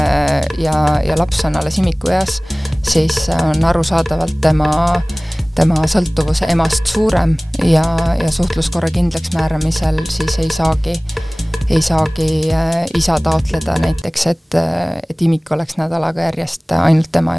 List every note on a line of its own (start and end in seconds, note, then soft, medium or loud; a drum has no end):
0.00 0.60 D2 medium
0.06 kick loud
0.06 shaker soft
0.28 open hi-hat loud
0.28 shaker medium
0.43 closed hi-hat medium
0.43 shaker soft
0.50 kick loud
0.50 cross-stick loud
0.50 shaker soft
0.65 closed hi-hat soft
0.72 1.14 D2 loud
0.72 open hi-hat loud
0.72 shaker medium
0.87 cross-stick medium
0.87 closed hi-hat medium
0.87 shaker soft
0.95 kick loud
0.95 shaker soft
1.09 cross-stick medium
1.17 1.49 A1 loud
1.17 open hi-hat loud
1.17 shaker medium
1.32 open hi-hat medium
1.32 shaker soft
1.39 kick loud
1.39 cross-stick loud
1.39 shaker soft
1.54 1.63 D2 loud
1.54 closed hi-hat medium
1.61 2.25 C#2 medium
1.61 open hi-hat loud
1.61 shaker medium
1.76 closed hi-hat medium
1.76 shaker soft
1.84 kick loud
1.84 shaker soft
2.06 open hi-hat loud
2.06 shaker medium
2.21 closed hi-hat medium
2.21 shaker soft
2.28 kick loud
2.28 cross-stick loud
2.28 shaker soft
2.50 2.92 C#2 loud
2.50 open hi-hat loud
2.50 shaker medium
2.65 cross-stick soft
2.65 closed hi-hat medium
2.65 shaker soft
2.72 kick loud
2.72 shaker soft
2.87 cross-stick medium
2.95 3.49 C#2 medium
2.95 open hi-hat loud
2.95 shaker medium
3.10 cross-stick medium
3.10 closed hi-hat medium
3.10 shaker soft
3.17 kick loud
3.17 cross-stick loud
3.17 shaker soft
3.32 closed hi-hat medium
3.39 cross-stick medium
3.39 open hi-hat loud
3.39 shaker medium
3.54 4.16 C#2 medium
3.54 closed hi-hat medium
3.54 shaker soft
3.61 kick loud
3.61 shaker soft
3.84 open hi-hat loud
3.84 shaker medium
3.98 closed hi-hat medium
3.98 shaker soft
4.06 kick loud
4.06 cross-stick loud
4.06 shaker soft
4.21 closed hi-hat soft
4.28 4.70 C#2 loud
4.28 open hi-hat loud
4.28 shaker medium
4.43 cross-stick medium
4.43 closed hi-hat medium
4.43 shaker soft
4.50 kick loud
4.50 shaker soft
4.65 cross-stick medium
4.72 5.04 G#1 loud
4.72 open hi-hat loud
4.72 shaker medium
4.87 open hi-hat medium
4.87 shaker soft
4.95 kick loud
4.95 cross-stick loud
4.95 shaker soft
5.09 5.18 C#2 loud
5.09 closed hi-hat medium
5.17 5.81 A1 medium
5.17 open hi-hat loud
5.17 shaker medium
5.32 closed hi-hat medium
5.32 shaker soft
5.39 kick loud
5.39 shaker soft
5.61 open hi-hat loud
5.61 shaker medium
5.76 closed hi-hat medium
5.76 shaker soft
5.84 kick loud
5.84 cross-stick loud
5.84 shaker soft
6.06 6.48 A1 loud
6.06 open hi-hat loud
6.06 shaker medium
6.21 cross-stick soft
6.21 closed hi-hat medium
6.21 shaker soft
6.28 kick loud
6.28 shaker soft
6.43 cross-stick medium
6.50 7.04 A1 medium
6.50 open hi-hat loud
6.50 shaker medium
6.65 cross-stick medium
6.65 closed hi-hat medium
6.65 shaker soft
6.72 kick loud
6.72 cross-stick loud
6.72 shaker soft
6.87 closed hi-hat medium
6.95 cross-stick medium
6.95 open hi-hat loud
6.95 shaker medium
7.09 7.71 A1 medium
7.09 closed hi-hat medium
7.09 shaker soft
7.17 kick loud
7.17 shaker soft
7.39 open hi-hat loud
7.39 shaker medium
7.54 closed hi-hat medium
7.54 shaker soft
7.61 kick loud
7.61 cross-stick loud
7.61 shaker soft
7.76 closed hi-hat soft
7.83 8.25 A1 loud
7.83 open hi-hat loud
7.83 shaker medium
7.98 cross-stick medium
7.98 closed hi-hat medium
7.98 shaker soft
8.06 kick loud
8.06 shaker soft
8.20 cross-stick medium
8.28 8.60 E1 loud
8.28 open hi-hat loud
8.28 shaker medium
8.43 open hi-hat medium
8.43 shaker soft
8.50 kick loud
8.50 cross-stick loud
8.50 shaker soft
8.65 8.74 A1 loud
8.65 closed hi-hat medium
8.72 9.36 E2 medium
8.72 open hi-hat loud
8.72 shaker medium
8.87 closed hi-hat medium
8.87 shaker soft
8.95 kick loud
8.95 shaker soft
9.17 open hi-hat loud
9.17 shaker medium
9.32 closed hi-hat medium
9.32 shaker soft
9.39 kick loud
9.39 cross-stick loud
9.39 shaker soft
9.61 10.03 A1 loud
9.61 open hi-hat loud
9.61 shaker medium
9.76 cross-stick soft
9.76 closed hi-hat medium
9.76 shaker soft
9.83 kick loud
9.83 shaker soft
9.98 cross-stick medium
10.05 10.60 A1 medium
10.05 open hi-hat loud
10.05 shaker medium
10.20 cross-stick medium
10.20 closed hi-hat medium
10.20 shaker soft
10.28 kick loud
10.28 cross-stick loud
10.28 shaker soft
10.43 closed hi-hat medium
10.50 cross-stick medium
10.50 open hi-hat loud
10.50 shaker medium
10.65 11.27 A1 medium
10.65 closed hi-hat medium
10.65 shaker soft
10.72 kick loud
10.72 shaker soft
10.94 open hi-hat loud
10.94 shaker medium
11.09 closed hi-hat medium
11.09 shaker soft
11.17 kick loud
11.17 cross-stick loud
11.17 shaker soft
11.32 closed hi-hat soft
11.39 12.00 A1 loud
11.39 open hi-hat loud
11.39 shaker medium
11.54 cross-stick medium
11.54 closed hi-hat medium
11.54 shaker soft
11.61 kick loud
11.61 shaker soft
11.76 cross-stick medium
11.84 open hi-hat loud
11.84 shaker medium
11.98 12.07 A2 loud
11.98 open hi-hat medium
11.98 shaker soft
12.06 12.29 A1 loud
12.06 kick loud
12.06 cross-stick loud
12.06 shaker soft
12.21 closed hi-hat medium
12.28 12.40 D2 medium
12.28 open hi-hat loud
12.28 shaker medium
12.43 closed hi-hat medium
12.43 shaker soft
12.50 kick loud
12.50 shaker soft
12.72 open hi-hat loud
12.72 shaker medium
12.87 closed hi-hat medium
12.87 shaker soft
12.95 kick loud
12.95 cross-stick loud
12.95 shaker soft
13.17 13.59 D2 loud
13.17 open hi-hat loud
13.17 shaker medium
13.32 cross-stick soft
13.32 closed hi-hat medium
13.32 shaker soft
13.39 kick loud
13.39 shaker soft
13.54 cross-stick medium
13.61 14.02 D2 medium
13.61 open hi-hat loud
13.61 shaker medium
13.76 cross-stick medium
13.76 closed hi-hat medium
13.76 shaker soft
13.84 kick loud
13.84 cross-stick loud
13.84 shaker soft
13.98 closed hi-hat medium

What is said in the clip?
ja, ja laps on alles imikueas, siis on arusaadavalt tema, tema sõltuvus emast suurem ja, ja suhtluskorra kindlaksmääramisel siis ei saagi äh, ei saagi äh, isa taotleda näiteks, et, äh, et imik oleks nädalaga järjest ainult tema